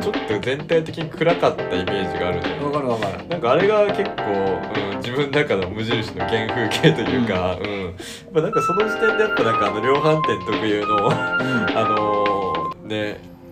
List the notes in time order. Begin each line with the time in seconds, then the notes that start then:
Already playing: A3 C4 D#4 G4
0.01 F1, closed hi-hat
0.14 F2, snare, clap
0.30 F2, closed hi-hat
0.43 kick, closed hi-hat
0.59 G1, closed hi-hat
0.72 kick, closed hi-hat
0.88 closed hi-hat
1.01 G1, kick, closed hi-hat
1.17 closed hi-hat
1.30 snare, clap
1.46 F1, closed hi-hat
1.58 F1 A3 C4 D#4 G4, closed hi-hat
1.75 G1, closed hi-hat
1.87 F1 A3 C4 D#4 G4, kick, closed hi-hat
2.03 closed hi-hat
2.16 F1, closed hi-hat
2.33 closed hi-hat
2.45 snare, clap
2.61 closed hi-hat
2.73 F1, closed hi-hat
2.90 closed hi-hat
3.03 kick, closed hi-hat
3.19 F1, closed hi-hat
3.31 F2, kick, closed hi-hat
3.48 closed hi-hat
3.60 F2, snare, clap
3.77 closed hi-hat
3.89 F2 A3 C4 D#4 F4, kick, closed hi-hat
4.05 A#1, kick, closed hi-hat
4.18 C2 A#3 D4 E4 G4, kick, closed hi-hat
4.34 closed hi-hat
4.47 closed hi-hat
4.63 C2, closed hi-hat
4.75 C3, snare, clap
4.92 C3, closed hi-hat
5.04 kick, closed hi-hat
5.21 C2, closed hi-hat
5.33 kick, closed hi-hat
5.49 closed hi-hat
5.62 C2, kick, closed hi-hat
5.79 closed hi-hat
5.91 snare, clap
6.07 A#1, closed hi-hat
6.19 A1 A#3 D4 E4 G4, closed hi-hat
6.36 A#1, closed hi-hat
6.48 C2 A#3 D4 E4 G4, kick, closed hi-hat
6.65 closed hi-hat
6.78 C2, closed hi-hat
6.94 closed hi-hat
7.07 snare, clap
7.23 closed hi-hat
7.35 A#1, kick, closed hi-hat
7.52 closed hi-hat
7.64 kick, crash
8.53 E6
8.79 F1 A3 C4 D#4 G4 F6, kick, closed hi-hat
8.96 closed hi-hat
9.08 F1 A3 C4 D#4 G4, closed hi-hat
9.25 closed hi-hat
9.37 D#6, snare, clap
9.54 F1, closed hi-hat
9.66 F2 C6, kick, closed hi-hat
9.83 closed hi-hat
9.95 G1, kick, closed hi-hat
10.11 closed hi-hat
10.24 A1, kick, closed hi-hat
10.41 closed hi-hat
10.53 C2, snare, clap
10.69 closed hi-hat
10.82 G1 D#6, closed hi-hat
10.98 kick, closed hi-hat
11.10 F1 A3 C4 D#4 A4 F6, kick, closed hi-hat
11.27 closed hi-hat
11.39 F1 A3 C4 D#4 G4, closed hi-hat
11.56 closed hi-hat
11.68 D#6, snare, clap
11.85 F1, closed hi-hat
11.97 F2 C6, kick, closed hi-hat
12.13 closed hi-hat
12.26 D#2, kick, closed hi-hat
12.42 closed hi-hat
12.55 D#2, kick, closed hi-hat